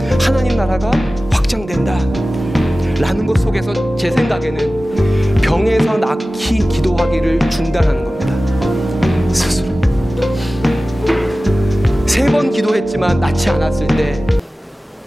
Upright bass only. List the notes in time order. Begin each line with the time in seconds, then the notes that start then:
0.11 F1
1.74 C2
2.14 A#1
2.55 F1
3.21 F1
3.36 A#1
4.98 G1
5.37 C2
6.45 C2
6.60 F1
8.22 C2
8.62 A#1
9.03 F1
9.70 F1
9.84 A#1
11.46 G1
11.85 C2
12.94 C2
13.08 F1